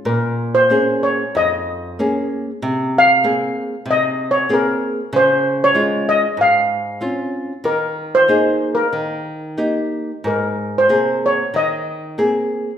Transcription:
<<
  \new Staff \with { instrumentName = "Steel pan" } { \time 4/4 \key aes \major \tempo 4 = 94 bes'8. c''8. des''8 ees''4. r8 | r8 f''4. \tuplet 3/2 { ees''4 des''8 } bes'8. r16 | c''8. des''8. ees''8 f''4. r8 | bes'8. c''4 bes'4. r8. |
bes'8. c''8. des''8 ees''4. r8 | }
  \new Staff \with { instrumentName = "Nylon-string guitar" } { \time 4/4 \key aes \major bes,4 <bes des' aes'>4 f,4 <bes des' aes'>4 | c4 <bes c' aes'>4 c4 <bes c' aes'>4 | des4 <aes des' f'>4 aes,4 <c' des' f'>4 | ees4 <bes ees' aes'>4 ees4 <bes ees' g'>4 |
aes,4 <c bes aes'>4 ees4 <bes c' aes'>4 | }
>>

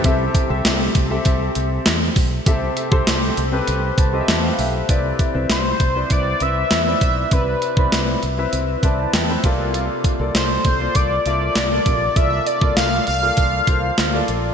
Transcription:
<<
  \new Staff \with { instrumentName = "Analog synth lead" } { \time 4/4 \key c \major \tempo 4 = 99 r1 | r1 | r4 c''4 d''8 e''4. | b'4. r2 r8 |
r4 c''8 c''8 d''8 d''4. | e''8 d''8 f''8 f''2 r8 | }
  \new Staff \with { instrumentName = "Grand piano" } { \time 4/4 \key c \major << { r1 | r2 r8 a''8 g''16 f''16 e''8 | r1 | r2 r8 a''16 a''16 g''8 f''8 |
r1 | r1 | } \\ { <c' g' a' e''>8 r16 <c' g' a' e''>8. r16 <c' g' a' e''>4. r8. | <c' g' a' e''>8 r16 <c' g' a' c''>8. r16 <c' g' a' b'>8. r16 <c' g' a' ees'' e''>8. r8 | <c' e' b' d''>8 r16 <c' e' b' e''>8. r16 <c' e' b' d''>8 r16 <c' e' b' e''>8 r16 <c' e' b' d''>8 r16 | <c' e' b' d''>8 r16 <c' e' b' d''>8. r16 <c' e' b' e''>8 r16 <c' e' b' d''>8 r16 <c' e' b' e''>16 <bes f' a' d''>8~ |
<bes f' a' d''>8 r16 <bes f' a' d''>8. r16 <bes f' a' d''>8 r16 <bes f' a' e''>8 r16 <bes f' a' d''>8 r16 | <bes f' a' d''>8 r16 <bes f' a' d''>8. r16 <bes f' a' d''>8 r16 <bes f' a' c''>8 r16 <bes f' a' d''>8 r16 | } >> }
  \new Staff \with { instrumentName = "Grand piano" } { \clef bass \time 4/4 \key c \major c4. r2 r8 | c4. r2 r8 | c4. r2 r8 | c4. r2 c8~ |
c4 r2 r8 c8~ | c4 r2. | }
  \new Staff \with { instrumentName = "Fretless electric bass" } { \clef bass \time 4/4 \key c \major c,8 r16 c,16 c,8 c,8 c,8 c,8 e,8 b,,8 | c,8 r16 c,16 c,8 c,8 c,8 c,8 e,8 b,,8 | c,8 r16 c,16 c,8 c,8 c,8 c,8 e,8 b,,8 | c,8 r16 c,16 c,8 c,8 c,8 c,8 e,8 c,8~ |
c,8 r16 c,16 c,8 c,8 c,8 c,8 c,8 bes,,8 | c,8 r16 c,16 c,8 c,8 c,8 c,8 d,8 bes,,8 | }
  \new DrumStaff \with { instrumentName = "Drums" } \drummode { \time 4/4 <hh bd>8 <hh bd>8 <hh sn>8 <hh bd>8 <hh bd>8 hh8 <hh sn>8 <hho bd>8 | <hh bd>8 hh16 bd16 <hh sn>8 hh8 hh8 <hh bd>8 <hh sn>8 hho8 | <hh bd>8 <hh bd>8 <hh sn>8 <hh bd>8 <hh bd>8 hh8 <hh sn>8 <hh bd>8 | <hh bd>8 hh16 bd16 <hh sn>8 hh8 hh8 <hh bd>8 <hh sn>8 <hh bd>8 |
hh8 <hh bd>8 <hh sn>8 <hh bd>8 <hh bd>8 hh8 <hh sn>8 <hh bd>8 | <hh bd>8 hh16 bd16 <hh sn>8 hh8 <hh bd>8 <hh bd>8 <hh sn>8 hh8 | }
>>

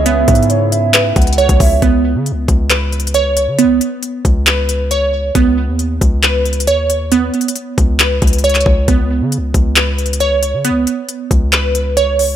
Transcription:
<<
  \new Staff \with { instrumentName = "Soft synth lead" } { \time 4/4 \key b \mixolydian \tempo 4 = 136 e''4 cis''8 e''4 fis''4 e''8 | r1 | r1 | r1 |
r1 | r1 | r1 | }
  \new Staff \with { instrumentName = "Synth pluck" } { \time 4/4 \key b \mixolydian <b b' cis''>2 b'4 cis''4 | b2 b'4 cis''4 | b2 b'4 cis''4 | b2 b'4 cis''4 |
b2 b'4 cis''4 | b2 b'4 cis''4 | b2 b'4 cis''4 | }
  \new Staff \with { instrumentName = "Ambient pad" } { \time 4/4 \key b \mixolydian <cis b e' gis'>1 | r1 | r1 | r1 |
r1 | r1 | r1 | }
  \new Staff \with { instrumentName = "Grand piano" } { \time 4/4 \key b \mixolydian <cis b e'>1 | r1 | r1 | r1 |
r1 | r1 | r1 | }
  \new Staff \with { instrumentName = "808-style bass" } { \clef bass \time 4/4 \key b \mixolydian cis,8 gis,2 cis,8. cis,16 cis,8 | cis,8. cis16. cis,16. cis,2~ cis,16 cis16~ | cis32 cis,16. r4 cis,2~ cis,8 | cis,8. dis,8. cis,4. dis,4~ |
dis,8 r4 cis,4 cis,4 cis,8 | cis,8. cis16. cis,16. cis,2~ cis,16 cis16~ | cis32 cis,16. r4 cis,2~ cis,8 | }
  \new DrumStaff \with { instrumentName = "Drums" } \drummode { \time 4/4 \tuplet 3/2 { hh16 r16 r16 <hh bd>16 hh16 hh16 } hh8 hh8 <hc hh>8 <hh bd>32 hh32 hh32 hh32 hh16 <hh bd>16 <hho bd>8 | <hh bd>4 hh8 <hh bd>8 \tuplet 3/2 { <hc hh>16 r16 r16 hh16 hh16 hh16 } hh8 hh8 | hh8 hh8 hh8 <hh bd>8 <hc hh>8 hh8 hh4 | <hh bd>4 hh8 <hh bd>8 \tuplet 3/2 { <hc hh>16 r16 r16 hh16 hh16 hh16 } hh8 hh8 |
\tuplet 3/2 { hh16 r16 r16 hh16 hh16 hh16 } hh8 <hh bd>8 <hc hh>8 <hh bd>32 hh32 hh32 hh32 hh32 hh32 <hc hh>32 hh32 bd8 | <hh bd>4 hh8 <hh bd>8 \tuplet 3/2 { <hc hh>16 r16 r16 hh16 hh16 hh16 } hh8 hh8 | hh8 hh8 hh8 <hh bd>8 <hc hh>8 hh8 hh8 hho8 | }
>>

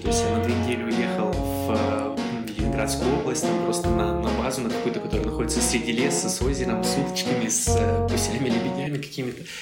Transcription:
<<
  \new Staff \with { instrumentName = "Steel-string acoustic guitar" } { \clef bass \time 3/4 \key fis \major \tempo 4 = 142 r4 <fis ais cis'>8 r8 <fis ais cis'>8 r8 | r4 <fis ais cis'>8 r8 <fis ais cis'>8 r8 | r4 <eis gis cis'>8 r8 <eis gis cis'>8 r8 | r4 <eis gis cis'>8 r8 <eis gis cis'>8 r8 |
r4 <dis fis b>8 r8 <dis fis b>8 r8 | r4 <dis fis b>8 r8 <dis fis b>8 r8 | r4 <cis fis ais>8 r8 <cis fis ais>8 r8 | }
  \new Staff \with { instrumentName = "Euphonium" } { \clef bass \time 3/4 \key fis \major ais4 gis4 fis4 | cis2~ cis8 r8 | cis4 eis8 dis8 eis4 | eis4 gis4 ais8 gis8 |
dis4 eis8 dis8 eis8 fis8 | fis2~ fis8 r8 | ais4 gis4 fis4 | }
  \new Staff \with { instrumentName = "Upright bass" } { \clef bass \time 3/4 \key fis \major fis,2 r4 | fis,2 r4 | cis,2 r4 | cis,2 r4 |
b,,2 r4 | b,,2 r4 | fis,,2 r4 | }
  \new DrumStaff \with { instrumentName = "Drums" } \drummode { \time 3/4 <cymc bd>4 <hh sn>4 <hh sn>4 | <hh bd>4 <hh sn>4 <hh sn>4 | <hh bd>4 <hh sn>4 <hh sn>4 | <hh bd>4 <hh sn>4 <hh sn>4 |
<hh bd>4 <hh sn>4 <hh sn>4 | <hh bd>4 <hh sn>4 <hh sn>4 | <hh bd>4 <hh sn>4 <hh sn>4 | }
>>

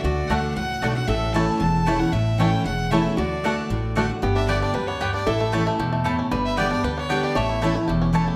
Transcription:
<<
  \new Staff \with { instrumentName = "Fiddle" } { \time 4/4 \key a \mixolydian \tempo 4 = 230 d''4 fis''4 fis''4. fis''8 | e''4 a''4 a''4. fis''8 | e''4 g''4 fis''4 e''4 | d''2. r4 |
r8 e''8 d''8 d''8 b'8 cis''4 d''8 | e''4. r2 r8 | r8 e''8 d''8 d''8 b'8 cis''4 d''8 | e''4. r2 r8 | }
  \new Staff \with { instrumentName = "Mandolin" } { \time 4/4 \key a \mixolydian r4 <a fis' d'' fis''>8 r4. <a fis' d'' fis''>8 r8 | r4 <a e' cis'' a''>8 r4. <a e' cis'' a''>8 r8 | r4 <a e' cis'' a''>8 r4. <a e' cis'' a''>8 r8 | r4 <a fis' d'' fis''>8 r4. <a fis' d'' fis''>8 r8 |
r4 <b g' d'' g''>8 r4. <b g' d'' g''>8 r8 | r4 <a e' cis'' a''>8 r4. <a e' cis'' a''>8 r8 | r4 <b g' d'' g''>8 r4. <b g' d'' g''>8 r8 | r4 <a e' cis'' a''>8 r4. <a e' cis'' a''>8 r8 | }
  \new Staff \with { instrumentName = "Resonator guitar played with a steel bar" } { \time 4/4 \key a \mixolydian fis'1 | a'1~ | a'1 | fis'2.~ fis'8 r8 |
g'1 | a'1 | b'1 | cis''2.~ cis''8 r8 | }
  \new Staff \with { instrumentName = "Five-string banjo" } { \time 4/4 \key a \mixolydian r4 <a d'>8 r4. <a d'>8 r8 | r4 <a cis' e'>8 r4. <a cis' e'>8 r8 | r4 <a cis' e'>8 r4. <a cis' e'>8 r8 | r4 <a d'>8 r4. <a d'>8 r8 |
b8 d'8 g'8 d'8 g8 b8 g'8 d'8 | e'8 a8 g'8 a8 g'8 a8 g'8 cis'8 | g4 g8 d'8 g'8 b8 d'8 g'8 | a8 e'8 a8 e'8 g'8 cis'8 e'8 g'8 | }
  \new Staff \with { instrumentName = "Steel-string acoustic guitar" } { \time 4/4 \key a \mixolydian << { r4 <d a d' fis'>4 r4 <d a d' fis'>8 <d' fis'>8 | r4 <e a cis' e'>4 r4 <e a cis' e'>8 <cis' e'>8 | r4 <e a cis' e'>4 r4 <e a cis' e'>4 | r4 <d a d' fis'>4 r4 <d a d' fis'>8 <d' fis'>8 |
r4 <d g b g'>4 r2 | r4 <e a cis' e'>4 r2 | r4 <d g b g'>8 <b g'>8 r4 <d g b g'>4 | r4 <e a cis' e'>8 <cis' e'>8 r4 <e a cis' e'>4 | } \\ { d2 a,2 | a,2 e,2 | a,2 e,2 | d2 a,2 |
g,2 fis,4 g,4 | a,2 b,4 a,4 | g,2 d2 | a,2 e,2 | } >> }
  \new Staff \with { instrumentName = "Upright bass" } { \clef bass \time 4/4 \key a \mixolydian d,4 d,4 cis,4 b,,4 | a,,2 e,,2 | a,,2 e,,2 | d,2 a,,2 |
g,,2 d,2 | a,,2 e,2 | g,,2 d,2 | a,,2 e,,2 | }
>>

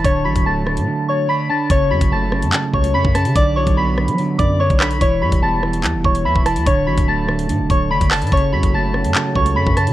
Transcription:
<<
  \new Staff \with { instrumentName = "Synth bell" } { \time 4/4 \key fis \phrygian \tempo 4 = 145 <cis'' cis'''>8 <b'' b'''>8 <a'' a'''>4. <cis'' cis'''>8 <b'' b'''>8 <a'' a'''>8 | <cis'' cis'''>8 <b'' b'''>8 <a'' a'''>4. <cis'' cis'''>8 <b'' b'''>8 <a'' a'''>8 | <d'' d'''>8 <cis'' cis'''>8 <b'' b'''>4. <d'' d'''>8 <cis'' cis'''>8 <b'' b'''>8 | <cis'' cis'''>8 <b'' b'''>8 <a'' a'''>4. <cis'' cis'''>8 <b'' b'''>8 <a'' a'''>8 |
<cis'' cis'''>8 <b'' b'''>8 <a'' a'''>4. <cis'' cis'''>8 <b'' b'''>8 <a'' a'''>8 | <cis'' cis'''>8 <b'' b'''>8 <a'' a'''>4. <cis'' cis'''>8 <b'' b'''>8 <a'' a'''>8 | }
  \new Staff \with { instrumentName = "French horn section" } { \time 4/4 \key fis \phrygian r1 | r1 | r1 | r1 |
r1 | <fis fis' a' cis''>1 | }
  \new Staff \with { instrumentName = "Clean electric guitar" } { \clef bass \time 4/4 \key fis \phrygian d8 fis8 a8 d8 d4 d'8 d8 | cis8 fis8 a8 cis8 cis4 cis'8 cis8 | d8 fis8 b8 d8 d4 d'8 d8 | e8 g8 b8 e8 e4 e'8 e8 |
d8 fis8 a8 d8 d4 d'8 d8 | cis8 fis8 a8 cis8 cis4 cis'8 cis8 | }
  \new Staff \with { instrumentName = "808-style bass" } { \clef bass \time 4/4 \key fis \phrygian d,,8 a,,16 d,,4 a,16 r2 | fis,,8 fis,16 fis,,16 fis,,8. fis,16 r8 cis,8 fis,16 fis,8 cis16 | b,,8. b,,4 fis8. fis,8. b,,8. | e,,8 g,16 e,,16 e,,4 e,16 e,,16 e,,8 e,16 e,,8 e,16 |
d,,8 a,,16 d,,4~ d,,16 a,16 d,,16 d,,8 fis,,16 fis,,8 a,16 | fis,,8 fis,16 fis,,16 fis,,8. fis,16 r8 cis,8 fis,16 fis,8 cis16 | }
  \new DrumStaff \with { instrumentName = "Drums" } \drummode { \time 4/4 <hh bd>8. <hh bd>16 r8 ss16 hh16 r4 r4 | <hh bd>8. <hh bd>16 r8 ss16 hh16 <hc hh>8 bd16 hh16 r16 bd16 <hh ss>16 hh16 | <hh bd>8. <hh bd>16 r8 ss16 hh16 hh8 <hh bd>8 r16 <hh bd>16 <hc ss>16 hh16 | <hh bd>8. <hh bd>16 r8 ss16 hh16 <hc hh>8 bd16 hh16 r16 bd16 <hh ss>16 hh16 |
<hh bd>8. <hh bd>16 r8 ss16 hh16 hh8 <hh bd>8 r16 <hh bd>16 <hc hho ss>16 hh32 hh32 | <hh bd>32 hh8 r32 <hh bd>16 r8 ss16 hh16 <hc hh>8 bd16 hh16 r16 bd16 <hh ss>16 hh16 | }
>>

